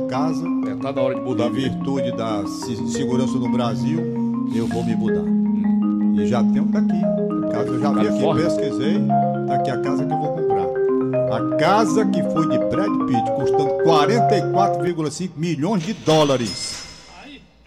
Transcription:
Already playing: C5
0.14 C4
0.31 C#4
0.46 C4
0.63 A#2
0.81 C#4
0.97 C#5
1.15 C#4
1.31 D#4
1.47 C#4
1.64 F3
1.81 C#4
1.97 C#5
2.13 C#4
2.29 D#4
2.45 C#4
2.62 G2
2.79 A#3
2.95 A#4
3.11 A#3
3.28 C4
3.45 A#3
3.63 C3
3.80 A#3
3.97 A#4
4.16 A#3
4.34 C4
4.52 A#3
4.71 F3
4.90 G#3
5.08 G#4
5.27 G#3
5.46 A#3
5.64 G#3
5.82 D#4
6.01 G#3
6.18 G#4
6.37 G#3
6.55 A#3
6.73 G#3
6.90 F3
7.03 D#5
7.18 G#4
7.30 D#4
7.43 D#5
7.56 G#4
7.68 D#4
7.81 G#3
7.94 D#4
8.08 D#5
8.20 G#4
8.32 D#4
8.45 D#5
8.58 G#4
8.71 D#4
8.84 G#3
8.95 C#3
9.09 F5
9.22 C5
9.35 F4
9.48 F5
9.59 C5
9.74 F4
9.85 C4
9.99 D#3
10.11 G5
10.25 C5
10.37 G4
10.50 G5
10.63 C5
10.75 G4
10.89 C4
11.01 C3
11.13 D#5
11.28 C5
11.39 D#4
11.52 D#5
11.64 C5
11.77 D#4
11.88 C4
12.01 G3
12.13 D#5
12.25 C5
12.37 D#4
12.50 D#5
12.61 C5
12.74 D#4
12.88 C4
13.00 A#2
13.14 G5
13.27 C#5
13.40 G4
13.54 G5
13.66 C#5
13.79 G4
13.91 C#4
14.04 C#3
14.17 F5
14.29 C5
14.42 F4
14.54 F5
14.66 C5
14.80 F4

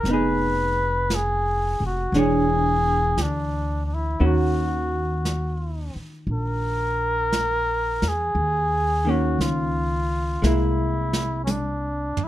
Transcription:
Already playing: A#4
0.04 F1, brush sweep, snare
0.08 B3 D#4 B4
0.13 G#4
1.10 brush sweep, snare, hi-hat pedal
1.14 G#4
1.80 F1
1.86 F#4
2.12 E1 E3 D4 G#4, brush sweep, snare
2.16 G#4 C#5
3.17 D2, brush sweep, snare, hi-hat pedal
3.22 D4
3.85 D4
3.94 E4
4.20 D#2 D#3 A#3 C#4 F#4, brush sweep
4.26 F#4
5.25 brush sweep, snare, hi-hat pedal
5.96 muted upright bass stroke
6.27 A#1, brush sweep
6.32 A#4
7.33 brush sweep, snare, hi-hat pedal
8.02 E2, snare
8.08 G#4
8.35 D#2, brush sweep
9.05 D#3 A#3 C#4
9.10 F#4
9.39 C#2 F4, brush sweep, snare, hi-hat pedal
10.42 C2 G#3 A#3 E4, snare
10.46 E4
11.13 snare
11.44 C#4, hi-hat pedal, high tom
11.50 D4
12.17 muted upright bass stroke, floor tom
12.24 E4

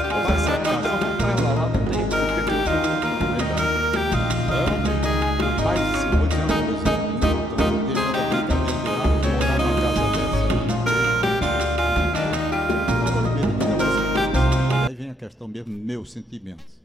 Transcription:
Already playing: D2
0.04 G4
0.10 G#3 F4 G#4 G#5, high bongo, high conga, high timbale, maracas
0.28 D#2, high bongo, low bongo, high conga, low timbale, maracas
0.46 D#3 D4 D#4 D#5, high timbale, maracas
0.64 D#4, high bongo, high conga, high timbale, maracas
0.83 G3 F4 G4 G5, high bongo, high conga, maracas
1.01 high bongo, high conga, high timbale, low timbale, maracas
1.19 A#1 A#3 A#4 A#5, high bongo, high conga, high timbale, maracas
1.37 high bongo, high conga, low conga, high timbale, maracas
1.50 high timbale
1.56 D#4 D#5 D#6, high conga, low conga, maracas
1.74 G#1, high bongo, low bongo, high conga, low timbale, maracas
1.87 low timbale
1.93 G#3 G#4 G#5, high bongo, high conga, maracas
1.99 low timbale
2.11 D#3 D#4 A#4 D#5, high bongo, high conga, maracas
2.29 G#3 G#4 G#5, high bongo, high conga, high timbale, maracas
2.47 G4, high bongo, high conga, high timbale, low timbale, maracas
2.65 D#2 D#3 D#4 F4 D#5, high bongo, high conga, maracas
2.84 high bongo, high conga, high timbale, maracas
3.02 A#3 F4 A#4 A#5, high bongo, high conga, high timbale, maracas
3.20 D#2, high bongo, low bongo, high conga, low timbale, maracas
3.39 D#3 D#4 D#5, high conga, high timbale, maracas
3.57 A#4, high bongo, high conga, high timbale, maracas
3.75 A#3 A#4 A#5, high bongo, high conga, maracas
3.93 G4, high bongo, high conga, high timbale, low timbale, maracas
4.12 A#1 D#4 F4 D#5 D#6, high bongo, high conga, high timbale, maracas
4.30 high bongo, high conga, low conga, high timbale, maracas
4.48 C2 D#4 F4 D#5 D#6, high conga, low conga, maracas
4.66 C#2, high bongo, low bongo, high conga, high timbale, low timbale, maracas
4.85 G#3 D#4 G#4 G#5, high bongo, high conga, high timbale, maracas
5.03 D#3 D#4 G#4 D#5, high bongo, high conga, maracas
5.21 G#3 G#4 G#5, high bongo, high conga, high timbale, maracas
5.39 F4, high bongo, high conga, high timbale, low timbale, maracas
5.57 G#1 D#3 D#4 D#5, high bongo, high conga, maracas
5.76 F4, high bongo, high conga, high timbale, maracas
5.94 C#4 C#5 C#6, high bongo, high timbale, maracas
6.12 D#2, high bongo, low bongo, high conga, low timbale, maracas
6.31 D#3 D#4 D#5, high timbale, maracas
6.49 D#2 D#4 G#4 A#4, low bongo, high conga, high timbale, maracas
6.85 D#2 D#4 G#4 A#4, low bongo, high conga, high timbale, maracas
7.22 D#2 D#4 F4 G4 A#4, low bongo, high conga, high timbale, maracas
7.58 D#2 D#4 F4 G4 A#4, low bongo, high conga, high timbale, maracas
7.95 C3 C4 G#4 C5, high bongo, high conga, maracas
8.13 D#3 D#4 G4 D#5, high bongo, high conga, high timbale, maracas
8.32 F4, high bongo, high conga, high timbale, low timbale, maracas
8.49 D#2 C3 C4 D#4 C5, high bongo, high conga, maracas
8.68 high bongo, high conga, high timbale, maracas
8.86 G#3 D#4 G#4 G#5, high bongo, high conga, high timbale, maracas
9.04 C#2, high bongo, low bongo, high conga, low timbale, maracas
9.23 C#3 C4 C#4 C#5, high conga, high timbale, maracas
9.41 C#4, high bongo, high conga, high timbale, maracas
9.59 F3 D#4 F4 F5, high bongo, high conga, maracas
9.77 high bongo, high conga, high timbale, low timbale, maracas
9.96 G#1 G#3 G#4 G#5, high bongo, high conga, high timbale, maracas
10.14 high bongo, high conga, low conga, high timbale, maracas
10.32 G#1 C#4 C#5 C#6, high conga, maracas
10.50 A#1, high bongo, low bongo, high conga, high timbale, low timbale, maracas
10.69 F3 F4 F5, high bongo, high conga, high timbale, maracas
10.86 D3 D4 A#4 D5, high bongo, high conga, maracas
11.05 F3 F4 F5, high bongo, high conga, high timbale, maracas
11.23 G4, high bongo, high conga, high timbale, low timbale, maracas
11.41 D2 D3 D4 F4 D5, high bongo, high conga, maracas
11.60 high bongo, high conga, high timbale, maracas
11.78 G#3 F4 G#4 G#5, high bongo, high conga, high timbale
11.96 D#2, high bongo, low bongo, high conga, low timbale, maracas
12.15 D#3 D4 D#4 D#5, high conga, high timbale, maracas
12.33 D#4, high bongo, high conga, high timbale, maracas
12.51 G3 F4 G4 G5, high bongo, high conga, maracas
12.69 high bongo, high conga, high timbale, maracas
12.88 A#1 A#3 A#4 A#5, high bongo, high conga, high timbale, maracas
13.06 high bongo, high conga, low conga, low timbale, maracas
13.24 D#4 D#5 D#6, high bongo, high conga, low conga, maracas
13.43 G#1, high conga, low timbale, maracas
13.61 D#3 D#4 D#5, low bongo, high conga, low timbale, maracas
13.79 C3 C4 A#4 C5, high bongo, high conga, maracas
13.97 D#3 D#4 D#5, high bongo, high conga, high timbale, maracas
14.15 G4, high bongo, high conga, high timbale, low timbale, maracas
14.33 C2 C3 C4 F4 C5, high bongo, high conga, maracas
14.52 high bongo, high timbale, maracas
14.70 G#3 F4 G#4 G#5, high bongo, high conga, high timbale, maracas

